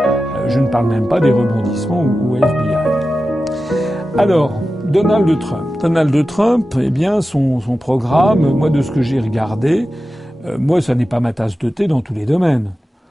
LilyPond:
<<
  \new Staff \with { instrumentName = "Upright piano" } { \time 6/8 \key ees \minor \tempo 4. = 43 des''4. ces''4. | ees''8 des''4 ces''8 bes'4 | aes'2~ aes'8 r8 | <ees, bes, ges bes des' ees'>2. | }
  \new Staff \with { instrumentName = "Upright piano" } { \clef bass \time 6/8 \key ees \minor des,8 ces'8 f'8 aes8 aes,8 aes8 | ees,8 bes8 ees'8 ges8 bes,8 ges8 | <f, f bes ees'>2. | r2. | }
>>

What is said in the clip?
Euh, je ne parle même pas des rebondissements au, FBI. Alors, Donald Trump. Donald Trump, eh bien, son, programme, moi, de ce que j'ai regardé, euh, moi, ça n'est pas ma tasse de thé dans tous les domaines